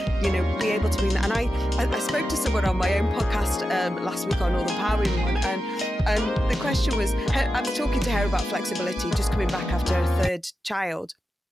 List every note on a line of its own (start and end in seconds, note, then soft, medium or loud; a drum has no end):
0.00 0.29 G3 medium
0.00 0.23 A#3 medium
0.00 1.35 C4 medium
0.00 0.25 C#4 medium
0.00 0.26 F4 medium
0.00 1.32 G4 medium
0.00 1.36 G4 medium
0.00 0.24 D#5 loud
0.00 1.32 F5 medium
0.00 1.32 A#5 medium
0.00 2.79 C6 medium
0.07 0.14 D#2 medium
0.07 kick medium
0.22 0.52 D#2 medium
0.22 0.30 F#3 medium
0.22 1.02 A#3 medium
0.22 1.03 C#4 medium
0.22 1.02 D#4 medium
0.22 1.03 F4 medium
0.22 0.98 C#5 loud
0.22 closed hi-hat medium
0.29 1.05 G3 medium
0.61 cross-stick loud
0.61 closed hi-hat medium
0.81 0.94 D#2 medium
0.98 1.26 B1 medium
0.98 1.09 C5 medium
0.98 closed hi-hat soft
1.10 closed hi-hat medium
1.23 closed hi-hat medium
1.33 1.91 C2 loud
1.33 1.73 G3 medium
1.33 1.74 A#3 medium
1.33 1.74 C4 medium
1.33 1.75 D#4 medium
1.33 1.75 G4 medium
1.33 2.82 A#4 medium
1.33 1.92 A#4 medium
1.33 4.28 D#5 medium
1.33 kick loud
1.33 closed hi-hat medium
1.72 closed hi-hat medium
1.90 2.81 G3 medium
1.90 2.81 A#3 medium
1.90 2.82 C4 medium
1.90 2.82 D#4 medium
1.90 2.83 G4 medium
1.90 2.43 C5 medium
2.09 cross-stick loud
2.09 closed hi-hat medium
2.29 2.36 C#2 medium
2.46 2.74 C#2 medium
2.46 2.83 A#4 medium
2.46 closed hi-hat medium
2.66 kick medium
2.81 3.11 D#2 loud
2.81 3.12 F3 medium
2.81 3.13 A#3 medium
2.81 3.13 C#4 medium
2.81 3.14 D#4 medium
2.81 4.30 G#4 medium
2.81 3.90 G#4 medium
2.81 3.14 G#4 medium
2.81 4.30 C#6 medium
2.81 closed hi-hat medium
3.18 3.98 F3 medium
3.18 3.98 A#3 medium
3.18 3.99 C#4 medium
3.18 3.99 D#4 medium
3.18 4.00 G#4 medium
3.18 kick loud
3.18 closed hi-hat medium
3.40 3.53 C2 medium
4.29 4.59 G#1 loud
4.29 5.35 G#3 medium
4.29 5.35 A#3 medium
4.29 5.36 C4 medium
4.29 5.36 D#4 medium
4.29 4.69 G4 medium
4.29 7.25 A#4 medium
4.29 7.25 G5 medium
4.29 5.37 G5 medium
4.29 7.25 C6 medium
4.29 kick loud
4.29 closed hi-hat medium
4.68 5.07 G#4 loud
4.68 closed hi-hat medium
4.88 5.44 A#1 medium
5.05 5.16 A#4 medium
5.05 snare loud
5.05 closed hi-hat medium
5.17 5.26 G#4 medium
5.27 5.35 G4 medium
5.36 5.43 G#4 medium
5.42 5.81 A#4 loud
5.42 closed hi-hat medium
5.79 6.18 D#5 loud
5.79 closed hi-hat medium
5.99 kick medium
6.15 6.25 G#1 soft
6.15 6.94 G#3 medium
6.15 6.94 A#3 medium
6.15 6.95 C4 medium
6.15 6.95 D#4 medium
6.15 6.96 G4 medium
6.15 6.93 C5 loud
6.15 closed hi-hat medium
6.36 6.49 G#1 medium
6.36 kick medium
6.53 snare loud
6.53 closed hi-hat medium
6.73 6.86 G1 medium
6.73 kick loud
6.91 7.18 A1 medium
6.91 7.30 A#4 medium
6.91 closed hi-hat medium
7.26 7.56 A#1 loud
7.26 8.31 G#3 medium
7.26 8.32 A#3 medium
7.26 8.32 B3 medium
7.26 8.33 D4 medium
7.26 8.33 F4 medium
7.26 9.84 B4 medium
7.26 9.84 G#5 medium
7.26 9.84 D6 medium
7.26 kick loud
7.26 closed hi-hat medium
7.30 7.63 G#4 medium
7.65 9.84 B4 loud
7.65 closed hi-hat medium
7.85 8.41 G#1 medium
8.02 snare loud
8.02 closed hi-hat medium
8.39 closed hi-hat medium
8.75 closed hi-hat medium
8.96 9.03 A#1 medium
9.11 9.41 A#1 medium
9.11 9.86 G#3 medium
9.11 9.85 A#3 medium
9.11 9.87 B3 medium
9.11 9.88 D4 medium
9.11 9.88 G#4 loud
9.11 kick loud
9.11 closed hi-hat medium
9.33 kick medium
9.49 snare loud
9.49 closed hi-hat medium
9.70 9.83 B1 medium
9.85 10.28 D#2 loud
9.85 10.28 F3 loud
9.85 10.28 A#3 medium
9.85 10.28 C4 medium
9.85 10.28 C#4 medium
9.85 10.28 A#4 medium
9.85 10.28 F5 medium
9.85 10.28 G5 medium
9.85 10.28 C#6 medium
9.85 closed hi-hat medium
9.89 10.28 F4 loud
10.23 10.28 G4 medium
10.23 kick loud
10.23 closed hi-hat medium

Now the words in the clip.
you know, be able to bring that. And I, I, I spoke to someone on my own podcast um, last week on Northern Power Women one, and and the question was, I was talking to her about flexibility, just coming back after her third child